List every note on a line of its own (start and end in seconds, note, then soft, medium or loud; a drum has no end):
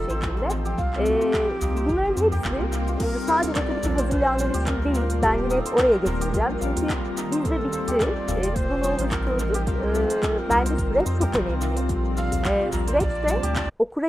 0.00 0.78 F3 loud
0.00 5.98 C4 medium
0.00 1.61 D#4 medium
0.00 0.78 F4 medium
0.00 0.65 G4 medium
0.00 1.67 G4 medium
0.00 0.46 A4 loud
0.00 0.78 D#5 medium
0.00 1.06 F5 medium
0.09 0.74 A1 medium
0.09 0.50 C5 loud
0.09 shaker soft
0.22 kick medium
0.22 clap medium
0.22 shaker soft
0.37 djembe tone medium
0.50 1.76 C5 medium
0.50 shaker medium
0.65 2.31 G4 medium
0.65 shaker soft
0.78 1.17 C2 loud
0.78 3.00 C3 medium
0.78 1.21 F4 medium
0.78 1.08 F5 loud
0.78 kick loud
0.78 shaker soft
0.93 clap soft
1.06 1.18 F#4 loud
1.06 2.72 F5 medium
1.06 djembe slap soft
1.06 djembe tone medium
1.06 shaker medium
1.16 3.00 D#4 medium
1.16 2.73 G4 loud
1.16 3.00 A#4 medium
1.21 2.44 F4 medium
1.21 djembe tone medium
1.21 shaker soft
1.34 kick loud
1.34 clap loud
1.34 shaker soft
1.60 1.91 C2 loud
1.60 3.89 D#4 medium
1.60 6.12 D5 medium
1.60 djembe slap soft
1.60 djembe bass medium
1.60 shaker medium
1.76 2.16 C5 medium
1.76 djembe tone medium
1.76 shaker soft
1.89 2.12 G1 medium
1.89 kick medium
1.89 swell medium
1.89 shaker soft
2.17 2.40 F2 loud
2.17 3.98 C5 medium
2.17 shaker medium
2.32 4.54 G4 loud
2.32 djembe tone soft
2.32 djembe bass medium
2.32 shaker soft
2.44 2.57 G1 medium
2.44 2.87 F4 medium
2.44 kick loud
2.44 clap medium
2.44 shaker soft
2.60 2.97 C2 medium
2.72 3.28 F5 medium
2.72 shaker medium
2.88 3.00 F4 medium
2.88 shaker soft
2.99 5.22 A#2 medium
2.99 3.25 G3 medium
2.99 3.25 C4 medium
2.99 3.43 F4 medium
2.99 3.25 F4 medium
2.99 3.26 A4 medium
2.99 3.52 A#4 loud
2.99 kick loud
2.99 open hi-hat soft
2.99 crash loud
2.99 shaker soft
3.06 7.45 A#3 medium
3.27 3.80 G3 medium
3.27 3.80 C4 medium
3.27 3.81 F4 medium
3.27 3.81 A4 loud
3.27 4.94 F5 medium
3.27 djembe slap soft
3.27 djembe tone medium
3.27 shaker medium
3.43 4.67 F4 medium
3.43 open hi-hat medium
3.43 djembe tone medium
3.43 djembe bass medium
3.43 shaker soft
3.55 4.13 D5 loud
3.55 6.12 A5 medium
3.55 kick loud
3.55 clap loud
3.55 open hi-hat soft
3.55 shaker soft
3.82 4.50 A#1 loud
3.82 3.95 G3 medium
3.82 3.95 C4 medium
3.82 5.56 D4 medium
3.82 3.95 F4 medium
3.82 3.96 A4 medium
3.82 djembe bass medium
3.82 shaker medium
3.98 4.39 C5 loud
3.98 open hi-hat medium
3.98 djembe tone medium
3.98 shaker soft
4.11 4.69 C5 loud
4.11 kick loud
4.11 open hi-hat soft
4.11 shaker soft
4.37 5.18 G3 medium
4.37 5.19 C4 medium
4.37 5.20 F4 medium
4.37 5.20 A#4 medium
4.37 5.65 C5 medium
4.37 shaker medium
4.54 5.24 D2 loud
4.54 6.20 G4 loud
4.54 open hi-hat medium
4.54 shaker soft
4.67 5.09 F4 medium
4.67 5.22 A#4 loud
4.67 kick loud
4.67 clap loud
4.67 open hi-hat soft
4.67 shaker soft
4.82 djembe tone medium
4.95 6.61 F5 medium
4.95 shaker medium
5.10 6.33 F4 medium
5.10 open hi-hat medium
5.10 shaker soft
5.21 5.61 D#1 loud
5.21 7.45 D#3 medium
5.21 5.47 G3 medium
5.21 5.47 C4 medium
5.21 5.47 F4 medium
5.21 5.62 G4 medium
5.21 5.48 A#4 loud
5.21 kick loud
5.21 open hi-hat soft
5.21 shaker soft
5.49 5.57 G3 medium
5.49 5.57 C4 medium
5.49 7.17 D#4 medium
5.49 5.58 F4 medium
5.49 8.34 G4 medium
5.49 5.58 A#4 loud
5.49 8.19 F5 medium
5.49 djembe tone medium
5.49 shaker medium
5.60 5.80 A4 medium
5.65 6.05 C5 medium
5.65 open hi-hat medium
5.65 shaker soft
5.78 6.62 A#4 medium
5.78 kick loud
5.78 clap loud
5.78 open hi-hat soft
5.78 shaker soft
6.05 6.35 D#1 loud
6.05 6.58 G3 medium
6.05 6.58 C4 medium
6.05 6.58 F4 medium
6.05 6.59 A#4 loud
6.05 7.32 C5 medium
6.05 djembe slap soft
6.05 djembe bass medium
6.05 shaker medium
6.21 7.87 G4 loud
6.21 open hi-hat medium
6.21 djembe tone medium
6.21 shaker soft
6.33 6.57 A#1 loud
6.33 6.76 F4 medium
6.33 kick loud
6.33 open hi-hat soft
6.33 shaker soft
6.59 6.74 A#1 medium
6.59 7.41 G3 medium
6.59 7.41 C4 medium
6.59 7.42 F4 medium
6.59 7.43 A#4 loud
6.59 8.28 F5 medium
6.59 shaker medium
6.76 8.00 F4 medium
6.76 open hi-hat medium
6.76 djembe tone soft
6.76 djembe bass medium
6.76 shaker soft
6.89 kick loud
6.89 clap loud
6.89 open hi-hat soft
6.89 shaker soft
7.17 8.83 D#4 medium
7.17 shaker medium
7.32 7.72 C5 medium
7.32 open hi-hat medium
7.32 shaker soft
7.44 9.67 F3 medium
7.44 7.69 G3 medium
7.44 7.69 C4 medium
7.44 7.70 F4 medium
7.44 7.96 A4 loud
7.44 7.70 A4 loud
7.44 kick loud
7.44 open hi-hat soft
7.44 shaker soft
7.54 11.89 D#4 medium
7.66 13.70 C4 medium
7.72 8.25 G3 loud
7.72 8.25 C4 medium
7.72 8.25 F4 medium
7.72 8.26 A4 loud
7.72 8.99 C5 medium
7.72 djembe slap soft
7.72 djembe tone medium
7.72 shaker medium
7.81 9.67 A5 medium
7.87 9.54 G4 medium
7.87 open hi-hat medium
7.87 djembe tone medium
7.87 djembe bass medium
7.87 shaker soft
8.00 8.43 F4 medium
8.00 8.57 D5 loud
8.00 kick loud
8.00 clap loud
8.00 open hi-hat soft
8.00 shaker soft
8.19 10.56 G5 medium
8.27 8.94 F1 loud
8.27 8.39 G3 medium
8.27 8.40 C4 medium
8.27 8.40 F4 medium
8.27 8.40 A4 medium
8.27 9.95 F5 medium
8.27 djembe bass medium
8.27 shaker medium
8.43 9.67 F4 medium
8.43 open hi-hat medium
8.43 djembe tone medium
8.43 shaker soft
8.55 9.09 C5 loud
8.55 kick loud
8.55 open hi-hat soft
8.55 shaker soft
8.82 9.63 G3 medium
8.82 9.64 C4 medium
8.82 10.50 D#4 medium
8.82 9.64 F4 medium
8.82 9.65 C5 medium
8.82 shaker medium
8.99 9.69 A1 loud
8.99 9.39 C5 medium
8.99 open hi-hat medium
8.99 shaker soft
9.10 9.62 A#4 loud
9.10 kick loud
9.10 clap loud
9.10 open hi-hat soft
9.10 shaker soft
9.27 djembe tone medium
9.39 10.65 C5 medium
9.39 shaker medium
9.54 11.21 G4 loud
9.54 open hi-hat medium
9.54 shaker soft
9.66 10.06 C2 loud
9.66 11.89 C3 medium
9.66 9.91 G3 medium
9.66 9.92 C4 medium
9.66 10.09 F4 medium
9.66 9.92 F4 medium
9.66 10.05 A#4 loud
9.66 9.93 A#4 loud
9.66 kick loud
9.66 open hi-hat soft
9.66 shaker soft
9.80 11.89 A#4 medium
9.94 10.02 G3 medium
9.94 10.02 C4 medium
9.94 10.02 F4 medium
9.94 10.03 A#4 medium
9.94 11.61 F5 medium
9.94 djembe tone medium
9.94 shaker medium
10.04 10.24 C5 medium
10.10 11.33 F4 medium
10.10 open hi-hat medium
10.10 shaker soft
10.20 11.06 A#4 medium
10.20 13.70 D5 medium
10.20 kick loud
10.20 clap loud
10.20 open hi-hat soft
10.20 shaker soft
10.49 10.80 C2 loud
10.49 11.02 G3 medium
10.49 11.03 C4 medium
10.49 13.70 D#4 medium
10.49 11.03 F4 medium
10.49 11.03 A#4 loud
10.49 djembe slap soft
10.49 djembe bass medium
10.49 shaker medium
10.65 11.05 C5 loud
10.65 open hi-hat medium
10.65 djembe tone medium
10.65 shaker soft
10.78 11.01 G1 medium
10.78 kick loud
10.78 open hi-hat soft
10.78 shaker soft
11.06 11.29 F2 loud
11.06 12.87 C5 medium
11.06 shaker medium
11.19 11.85 G3 medium
11.19 11.86 C4 medium
11.19 11.87 F4 medium
11.19 13.43 G4 loud
11.19 11.87 A#4 loud
11.19 open hi-hat soft
11.19 djembe tone soft
11.19 djembe bass medium
11.19 shaker soft
11.33 11.46 G1 medium
11.33 11.76 F4 medium
11.33 kick loud
11.33 clap medium
11.33 open hi-hat soft
11.33 shaker soft
11.49 11.91 C2 loud
11.61 12.16 F5 medium
11.61 shaker medium
11.77 11.89 F4 medium
11.77 open hi-hat soft
11.77 shaker soft
11.88 12.56 A#1 medium
11.88 13.70 A#2 medium
11.88 12.13 G3 medium
11.88 12.14 C4 medium
11.88 13.70 D4 medium
11.88 12.31 F4 medium
11.88 12.14 F4 medium
11.88 12.14 A4 medium
11.88 13.70 D5 medium
11.88 kick loud
11.88 open hi-hat soft
11.88 shaker soft
12.16 12.69 G3 medium
12.16 13.70 A#3 medium
12.16 12.69 C4 medium
12.16 12.70 F4 medium
12.16 12.70 A4 medium
12.16 13.70 F5 medium
12.16 12.69 F5 loud
12.16 djembe slap soft
12.16 djembe tone medium
12.16 shaker medium
12.32 13.56 F4 medium
12.32 13.70 A5 medium
12.32 open hi-hat medium
12.32 djembe tone medium
12.32 djembe bass medium
12.32 shaker soft
12.45 kick loud
12.45 clap medium
12.45 open hi-hat soft
12.45 shaker soft
12.71 13.39 A#1 loud
12.71 12.84 G3 medium
12.71 12.84 C4 medium
12.71 12.84 F4 medium
12.71 12.85 A4 medium
12.71 13.70 A#4 medium
12.71 djembe bass medium
12.71 shaker medium
12.87 13.28 C5 loud
12.87 open hi-hat medium
12.87 djembe tone medium
12.87 shaker soft
13.00 13.52 D5 loud
13.00 kick loud
13.00 open hi-hat soft
13.00 shaker soft
13.26 13.70 G3 medium
13.26 13.70 C4 medium
13.26 13.70 F4 medium
13.26 13.70 C5 medium
13.26 shaker medium
13.30 13.70 A5 loud
13.43 13.70 D2 loud
13.43 13.70 G4 loud
13.43 open hi-hat medium
13.43 shaker soft
13.56 13.70 F4 medium
13.56 13.70 D5 loud
13.56 kick loud
13.56 clap medium
13.56 open hi-hat soft
13.56 shaker soft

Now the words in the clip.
şeklinde. E, bunların hepsi m, sadece tabii ki hazırlayanlar için değil. Ben yine hep oraya getireceğim. Çünkü bizde bitti. E, biz bunu oluşturduk. E, bence süreç çok önemli. E, süreç de okura